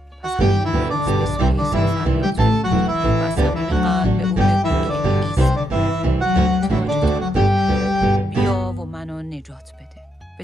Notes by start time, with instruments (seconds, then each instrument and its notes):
0.24 bandoneon F#4 F#5
0.40 double bass G1, nylon-string guitar B2 D3 G3 B3 G4, cello G3, bandoneon G4 G5
0.65 cello E3, bandoneon E4 E5
0.73 double bass D2, nylon-string guitar B2 D3 G3 B3 G4
0.90 cello D3, bandoneon D4 D5
1.06 double bass G1, nylon-string guitar B2 D3 G3 B3 G4
1.23 double bass A#1
1.38 double bass C2, nylon-string guitar C3 E3 G3 C4 E4, cello C3, bandoneon C4 C5
1.57 cello D3, bandoneon D4 D5
1.72 double bass G1, nylon-string guitar C3 E3 G3 C4 E4, cello E3, bandoneon E4 E5
2.05 double bass C2, nylon-string guitar C3 E3 G3 C4 E4
2.22 cello G3, bandoneon G4 G5
2.37 double bass A1, nylon-string guitar E3 A3 C4 E4, cello A3, bandoneon A4 A5
2.63 cello F#3, bandoneon F#4 F#5
2.71 double bass E1, nylon-string guitar E3 A3 C4 E4
2.88 cello E3, bandoneon E4 E5
3.03 double bass A1, nylon-string guitar E3 A3 C4 E4
3.36 double bass D2, nylon-string guitar D3 G3 B3 G4, cello D3, bandoneon D4 D5
3.55 cello E3, bandoneon E4 E5
3.70 double bass D2, nylon-string guitar D3 A3 D4 F#4, cello F#3, bandoneon F#4 F#5
4.04 double bass A1, nylon-string guitar D3 A3 D4 F#4
4.22 cello F#3, bandoneon F#4 F#5
4.36 double bass G1, nylon-string guitar B2 D3 G3 B3 G4, cello G3, bandoneon G4 G5
4.63 cello E3, bandoneon E4 E5
4.70 double bass D2, nylon-string guitar B2 D3 G3 B3 G4
4.89 cello D3, bandoneon D4 D5
5.04 double bass G1, nylon-string guitar B2 D3 G3 B3 G4
5.37 double bass C2, nylon-string guitar C3 E3 G3 C4 E4, cello C3, bandoneon C4 C5
5.55 cello D3, bandoneon D4 D5
5.70 double bass G1, nylon-string guitar C3 E3 G3 C4 E4, cello E3, bandoneon E4 E5
6.03 double bass C2, nylon-string guitar C3 E3 G3 C4 E4
6.21 cello F#3, bandoneon F#4 F#5
6.36 double bass D2, nylon-string guitar D3 A3 C4 F#4
6.62 cello G3, bandoneon G4 G5
6.68 double bass A1, nylon-string guitar D3 A3 C4 F#4, cello E3, bandoneon E4 E5
6.87 cello D3, bandoneon D4 D5
7.02 double bass D2, nylon-string guitar D3 A3 C4 F#4
7.20 cello F#3, bandoneon F#4 F#5
7.35 double bass G1, nylon-string guitar B2 D3 G3 B3 G4, cello G3, bandoneon G4 G5
7.68 double bass D2, nylon-string guitar B2 D3 G3 B3 G4
8.02 double bass G1, nylon-string guitar B2 D3 G3 B3 G4
8.34 double bass G1, nylon-string guitar G2 B2 D3 G3 B3 G4, cello B3, bandoneon B5